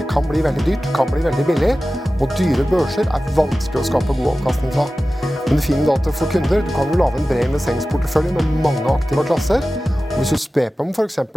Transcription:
Already playing: E4
0.00 tambourine
0.10 C#2 E4 F#4 B4 D#5 F#5, kick, closed hi-hat, tambourine, low conga
0.24 closed hi-hat
0.34 C#3 E4 F#4 B4 D#5, kick, open hi-hat
0.48 closed hi-hat, tambourine, low conga
0.58 C#2 E4 F#4 B4 D#5, kick, snare, closed hi-hat
0.72 tambourine, high conga
0.84 C#3, open hi-hat, tambourine
0.97 closed hi-hat
1.08 C#2, kick, closed hi-hat
1.21 closed hi-hat, tambourine
1.32 C#3 E4 F#4 B4 D#5, open hi-hat, tambourine, high conga
1.45 E4 F#4 B4 D#5, muted fingered electric bass stroke, tambourine
1.56 C#2, kick, snare, closed hi-hat
1.70 closed hi-hat
1.81 F#1 E4 G#4 A#4 D#5 G#5, open hi-hat, tambourine
1.94 closed hi-hat, tambourine, high conga
2.05 F#2 E4 G#4 A#4 D#5, kick, closed hi-hat, tambourine, low conga
2.19 closed hi-hat, tambourine
2.29 F#1 E4 G#4 A#4 D#5, open hi-hat, tambourine
2.43 closed hi-hat, tambourine, low conga
2.54 F#2 E4 G#4 A#4 D#5, kick, snare, closed hi-hat, tambourine
2.68 closed hi-hat, tambourine, high conga
2.79 F#1, open hi-hat, tambourine
2.92 closed hi-hat, tambourine
3.03 F#2 E4 G#4 A#4 D#5, kick, snare, closed hi-hat
3.16 muted fingered electric bass stroke, closed hi-hat, tambourine
3.27 F#1 E4 G#4 A#4 D#5, kick, open hi-hat, tambourine, high conga
3.40 tambourine, low conga
3.52 F#2, kick, snare, closed hi-hat
3.65 closed hi-hat
3.76 F#1 E4 G#4 A#4 D#5, open hi-hat, tambourine
3.89 closed hi-hat, tambourine, high conga
4.00 C#2 E4 F#4 B4 D#5 F#5, kick, closed hi-hat, crash, tambourine, low conga
4.14 closed hi-hat
4.25 C#3 E4 F#4 B4 D#5, kick, open hi-hat, tambourine
4.38 closed hi-hat, tambourine, low conga
4.48 C#2 E4 F#4 B4 D#5, kick, snare, closed hi-hat
4.62 tambourine, high conga
4.74 C#3, open hi-hat, tambourine
4.87 closed hi-hat, tambourine
4.98 C#2, kick, closed hi-hat
5.12 closed hi-hat, tambourine
5.22 C#3 E4 F#4 B4 D#5, open hi-hat, tambourine, high conga
5.36 E4 F#4 B4 D#5, muted fingered electric bass stroke, tambourine
5.47 C#2, kick, snare, closed hi-hat
5.60 closed hi-hat
5.71 F#1 E4 G#4 A#4 D#5 G#5, open hi-hat, tambourine
5.85 closed hi-hat, tambourine, high conga
5.95 F#2 E4 G#4 A#4 D#5, kick, closed hi-hat, tambourine, low conga
6.09 closed hi-hat
6.20 F#1 E4 G#4 A#4 D#5, open hi-hat, tambourine
6.33 closed hi-hat, tambourine, low conga
6.44 F#2 E4 G#4 A#4 D#5, kick, snare, closed hi-hat, tambourine
6.58 tambourine, high conga
6.69 F#1, open hi-hat, tambourine
6.82 closed hi-hat, tambourine
6.93 F#2 E4 G#4 A#4 D#5, kick, closed hi-hat, tambourine
7.06 muted fingered electric bass stroke, closed hi-hat, tambourine
7.17 F#1 E4 G#4 A#4 D#5, kick, open hi-hat, tambourine, high conga
7.31 muted fingered electric bass stroke, tambourine, low conga
7.42 F#2, kick, snare, closed hi-hat
7.55 closed hi-hat
7.66 F#1 E4 G#4 A#4 D#5, open hi-hat
7.80 closed hi-hat, tambourine, high conga
7.90 C#2 E4 F#4 B4 D#5 F#5, kick, closed hi-hat, tambourine, low conga
8.04 closed hi-hat
8.15 C#3 E4 F#4 B4 D#5, kick, open hi-hat, tambourine
8.28 closed hi-hat, tambourine, low conga
8.39 C#2 E4 F#4 B4 D#5, kick, snare, closed hi-hat
8.53 tambourine, high conga
8.63 C#3, open hi-hat, tambourine
8.77 closed hi-hat, tambourine
8.88 C#2, kick, closed hi-hat
9.02 closed hi-hat, tambourine
9.12 C#3 E4 F#4 B4 D#5, open hi-hat, tambourine, high conga
9.26 E4 F#4 B4 D#5, muted fingered electric bass stroke, tambourine
9.37 C#2, kick, snare, closed hi-hat
9.51 closed hi-hat
9.61 F#1 E4 G#4 A#4 D#5 G#5, open hi-hat, tambourine
9.75 closed hi-hat, tambourine, high conga
9.85 F#2 E4 G#4 A#4 D#5, kick, closed hi-hat, tambourine, low conga
9.99 closed hi-hat
10.10 F#1 E4 G#4 A#4 D#5, open hi-hat, tambourine
10.24 closed hi-hat, tambourine, low conga
10.34 E4, snare

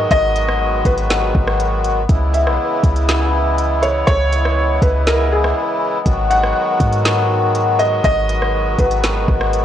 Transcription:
Already playing: D#3 F#3 G#3 B3 F#4, impact
0.11 G#1 D#5, kick, closed hi-hat
0.36 closed hi-hat
0.49 cross-stick
0.85 G#1 B4, kick, closed hi-hat
0.98 closed hi-hat
1.10 snare, closed hi-hat
1.35 G#1, kick
1.48 cross-stick
1.60 closed hi-hat
1.84 closed hi-hat
2.09 C#2 C#3 E3 G#3 E4, kick, closed hi-hat
2.34 E5, closed hi-hat
2.46 B1, cross-stick
2.83 C#2, kick, closed hi-hat
2.96 closed hi-hat
3.09 snare, closed hi-hat
3.58 closed hi-hat
3.82 C#5, closed hi-hat
4.07 C#2 C#5, kick, closed hi-hat
4.32 closed hi-hat
4.45 cross-stick
4.82 C#2 B4, kick, closed hi-hat
5.07 A#4, snare, closed hi-hat
5.32 G#4
5.44 cross-stick
6.06 G#1 D#3 F#3 F#4, kick, closed hi-hat
6.31 F#5, closed hi-hat
6.44 cross-stick
6.80 G#2, kick, closed hi-hat
6.93 closed hi-hat
7.05 snare, closed hi-hat
7.55 closed hi-hat
7.79 D#5, closed hi-hat
8.04 G#1 D#5, kick, closed hi-hat
8.29 closed hi-hat
8.42 cross-stick
8.79 G#1 B4, kick, closed hi-hat
8.91 closed hi-hat
9.04 snare, closed hi-hat
9.28 G#1, kick
9.41 cross-stick
9.53 closed hi-hat

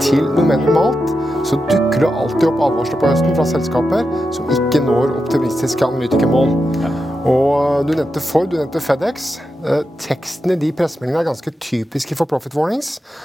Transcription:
Already playing: C#3 C#4 F#4 G#4 A4
0.05 G#4
0.37 D2
0.67 F#4 A4
1.01 E4
1.34 F#4
1.68 A2 D5
2.03 F#4
2.35 E4
2.68 F#4
3.03 E2 C#5
3.39 F#4
3.76 E4
4.11 F#4
4.48 B2 B4
4.87 F#4 G#4
5.28 E4
5.71 F#4
6.11 A1 E2 E3 A3 C#4 E4 C#5

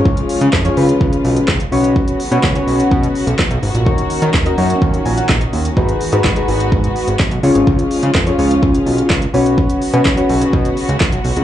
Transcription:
Already playing: C#3 F3 G#3 C#4 F4 G#4 C#5
0.05 C#2, kick
0.17 closed hi-hat
0.29 open hi-hat
0.41 C#3, closed hi-hat
0.53 F2, kick, snare, clap
0.65 C#4 F4 G#4 C#5, closed hi-hat
0.77 C#2 C#4 F4 G#4 B4, open hi-hat
0.89 closed hi-hat
1.01 C#2, kick
1.13 closed hi-hat
1.24 B1, open hi-hat
1.36 closed hi-hat
1.48 C#2, kick, snare, clap
1.60 closed hi-hat
1.72 B1 F#3 B3 C#4 F#4 B4 C#5, open hi-hat
1.84 closed hi-hat
1.96 kick
2.08 closed hi-hat
2.20 open hi-hat
2.31 B2 C#4 F#4 B4 C#5, closed hi-hat
2.44 C#2, kick, snare, clap
2.55 C#4 F#4 B4 C#5, closed hi-hat
2.67 B1, open hi-hat
2.80 closed hi-hat
2.91 B2, kick
3.03 closed hi-hat
3.15 open hi-hat
3.27 B1, closed hi-hat
3.39 kick, snare, clap
3.50 B1, closed hi-hat
3.62 G#1, open hi-hat
3.74 A#1, closed hi-hat
3.86 D#2 D#3 A#3 C#4 D#4 F#4 A#4 C#5, kick
3.98 closed hi-hat
4.10 open hi-hat
4.22 D#3, closed hi-hat
4.34 D#2, kick, snare, clap
4.46 D#4 F#4 A#4 D#5, closed hi-hat
4.58 F#2 D#4 F#4 A#4 C#5, open hi-hat
4.70 closed hi-hat
4.82 D#2, kick
4.94 closed hi-hat
5.05 A#1 G#5, open hi-hat
5.17 F#5, closed hi-hat
5.29 A#1 D#5, kick, snare, clap
5.41 D#5, closed hi-hat
5.53 D#2, open hi-hat
5.65 closed hi-hat
5.77 G#1 G#3 B3 D#4 F#4 G#4 B4, kick
5.89 closed hi-hat
6.01 open hi-hat
6.12 G#2 D#4 F#4 G#4 B4, closed hi-hat
6.24 G#1, kick, snare, clap
6.36 D#4 F#4 G#4 B4, closed hi-hat
6.48 G#1, open hi-hat
6.60 closed hi-hat
6.72 G#2, kick
6.84 closed hi-hat
6.96 open hi-hat
7.08 G#1, closed hi-hat
7.19 kick, snare, clap
7.31 B1, closed hi-hat
7.43 C#2 C#3 F3 C#4 F4 G#4 C#5, open hi-hat
7.55 G#1, closed hi-hat
7.67 C#2, kick
7.79 closed hi-hat
7.91 open hi-hat
8.03 C#3, closed hi-hat
8.15 F2, kick, snare, clap
8.27 C#4 F4 G#4 C#5, closed hi-hat
8.38 C#2 C#4 F4 G#4 C#5, open hi-hat
8.51 closed hi-hat
8.63 C#2, kick
8.75 closed hi-hat
8.86 B1, open hi-hat
8.98 closed hi-hat
9.10 C#2, kick, snare, clap
9.22 closed hi-hat
9.34 B1 C#3 F#3 B3 C#4 F#4 B4 C#5, open hi-hat
9.46 closed hi-hat
9.58 kick
9.70 closed hi-hat
9.82 open hi-hat
9.93 B2 C#4 F#4 B4 C#5, closed hi-hat
10.05 B1, kick, snare, clap
10.17 C#4 F#4 B4 C#5, closed hi-hat
10.29 B1, open hi-hat
10.42 closed hi-hat
10.53 B2, kick
10.65 closed hi-hat
10.77 open hi-hat
10.89 C#2, closed hi-hat
11.00 kick, snare, clap
11.12 B1, closed hi-hat
11.24 B1, open hi-hat
11.36 C#2, closed hi-hat

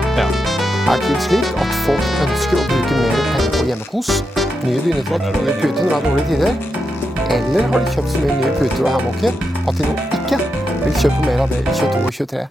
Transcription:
Already playing: C2 E3 E4 E5
0.02 A3 A4, high bongo, high timbale, long guiro, maracas
0.16 G3 G4 A4, high bongo, high timbale, maracas
0.30 A3 A4, high bongo, low timbale, short guiro, maracas
0.44 G2 E3 C4 E4 C5 E5, high bongo, high timbale, short guiro, maracas
0.58 G3 B3 G4 A4 B4, high bongo, high timbale, long guiro, maracas
0.73 G3 G4 A4, maracas
0.86 D2 C4 C5, high bongo, low bongo, high timbale, low timbale, short guiro, maracas
1.01 F#3 A3 F#4 A4 F#5, high bongo, high timbale, short guiro, maracas
1.14 F#3 G#3 F#4 G#4 F#5, high bongo, high timbale, long guiro, maracas
1.28 A3 A4, high bongo, maracas
1.42 F#3 A3 F#4 A4 C5, high bongo, high timbale, low timbale, short guiro, maracas
1.56 A1 E3 F#3 E4 F#4 F#5, high timbale, short guiro, maracas
1.70 high bongo, high timbale, long guiro, maracas
1.84 A3 A4 C5, high bongo, maracas
1.98 C#2 F#3 F#4, high bongo, low bongo, high timbale, low timbale, short guiro, maracas
2.13 F3 F4 F5, high bongo, short guiro, maracas
2.27 G#3 G#4, high bongo, high timbale, long guiro, maracas
2.41 G#3 G#4 A#4, high bongo, high timbale, maracas
2.55 G#3 G#4, high bongo, low timbale, short guiro, maracas
2.69 G#1 F3 C4 F4 C5 F5, high timbale, short guiro, maracas
2.83 G#3 A#3 G#4 A#4, high bongo, high timbale, long guiro, maracas
2.97 G#3 G#4 A#4, maracas
3.10 D#2 G#3 G#4, high bongo, low bongo, high timbale, low timbale, short guiro, maracas
3.24 D#3 D#4 D#5, high bongo, high timbale, short guiro, maracas
3.38 D#2 G3 D#4 G4 A#4, low bongo, high timbale, long guiro, maracas
3.52 D#2 G3 D#4 G4 A#4, low bongo, high timbale, long guiro, maracas
4.08 G1 G3 D4 F4 G4, low bongo, high timbale, long guiro, maracas
4.36 G1 G3 D4 F4 G4, low bongo, high timbale, long guiro, maracas
4.50 E3 B3 D4, high bongo, high timbale, long guiro, maracas
4.65 high bongo, high timbale, maracas
4.78 high bongo, low timbale, short guiro, maracas
4.92 G2, high bongo, high timbale, short guiro, maracas
5.06 high bongo, high timbale, long guiro, maracas
5.20 E5, maracas
5.34 A2 C5, high bongo, low bongo, high timbale, low timbale, short guiro, maracas
5.48 D5, high bongo, high timbale, short guiro, maracas
5.62 G3 A#3 C#4 C#5, high bongo, high timbale, long guiro, maracas
5.76 D5, high bongo, maracas
5.90 E5, high bongo, high timbale, low timbale, short guiro, maracas
6.04 C#2 F5, high timbale, short guiro, maracas
6.18 E5, high bongo, high timbale, long guiro, maracas
6.32 C#2 G3 A#3 C#4, high bongo, maracas
6.46 D2, high bongo, low bongo, high timbale, low timbale, short guiro, maracas
6.60 high bongo, short guiro, maracas
6.74 F3 G3 C4 E4, high bongo, high timbale, long guiro, maracas
6.88 high bongo, high timbale, maracas
7.02 high bongo, low timbale, short guiro, maracas
7.16 A1 E4 A4 C5 E5, high bongo, high timbale, short guiro, maracas
7.30 D4 G4 A4 D5, high bongo, high timbale, long guiro, maracas
7.44 maracas
7.58 C2, high bongo, low bongo, high timbale, low timbale, short guiro, maracas
7.72 F4 C5 D5 F5, high bongo, high timbale, short guiro, maracas
7.86 high bongo, high timbale, long guiro, maracas
8.01 E3 A#3 D4, high bongo, maracas
8.14 high bongo, high timbale, low timbale, short guiro, maracas
8.28 G2 F4 F5, high timbale, short guiro, maracas
8.42 E3 A#3 D4 E4 A#4 C5 E5, high bongo, high timbale, long guiro, maracas
8.56 G2, high bongo, maracas
8.71 F2, high bongo, low bongo, high timbale, low timbale, short guiro, maracas
8.85 G4 C5 E5 G5, high bongo, short guiro, maracas
8.99 G3 A3 E4, high bongo, high timbale, long guiro, maracas
9.13 high bongo, high timbale, maracas
9.27 high bongo, low timbale, short guiro, maracas
9.41 F2, high bongo, high timbale, short guiro, maracas
9.55 high bongo, high timbale, long guiro, maracas
9.69 maracas
9.83 D2 G5, high bongo, low bongo, high timbale, low timbale, short guiro, maracas
9.97 E5, high bongo, high timbale, short guiro, maracas
10.11 F3 C4 E4 F5, high bongo, high timbale, long guiro, maracas
10.25 E5, high bongo, maracas
10.39 D5, high bongo, high timbale, low timbale, short guiro, maracas
10.53 G1 C5, high timbale, short guiro, maracas
10.67 F3 A3 B3 E4 B4, high bongo, high timbale, long guiro, maracas
10.81 B1 D5, high bongo, maracas
10.95 C2 F5, high bongo, low bongo, high timbale, low timbale, short guiro, maracas
11.09 G5, high bongo, short guiro, maracas
11.23 high bongo, high timbale, long guiro, maracas
11.37 high bongo, high timbale, maracas
11.51 high bongo, low timbale, short guiro, maracas
11.65 G2 E3 B3 D4 E4 B4 C5 E5, high bongo, high timbale, short guiro, maracas
11.79 G4 C5 E5 G5, high bongo, high timbale, long guiro, maracas
11.94 F4 F5, maracas

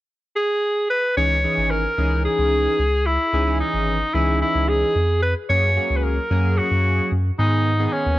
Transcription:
0.36 G#4
0.90 B4
1.17 C#2 E3 C#4 D#4 G#4 C#5
1.44 E3 C#4 D#4 G#4
1.58 G#1
1.71 A#4
1.98 C#2 E3 C#4 D#4 G#4
2.25 G#4
2.39 C#2
2.79 C#2
3.06 E4
3.33 C#2 E3 C#4 D#4 G#4
3.47 E3 C#4 D#4 G#4
3.60 D#4
3.74 G#1
4.14 C#2 E3 C#4 D#4 E4 G#4
4.41 E4
4.55 C#2
4.68 G#4
4.95 F2
5.22 B4
5.49 F#2 F#3 A#3 C#4 G#4 C#5
5.76 F#3 A#3 C#4 G#4
5.90 C#2
5.96 B4
6.03 A#4
6.30 F#2 F#3 A#3 C#4 G#4
6.58 F#4
6.71 F#2
7.12 F#2
7.38 G#2 D#3 G#3 B3 D#4 G#4
7.79 D#3 G#3 B3 G#4
7.86 D#4
7.93 C#4
8.06 D#2

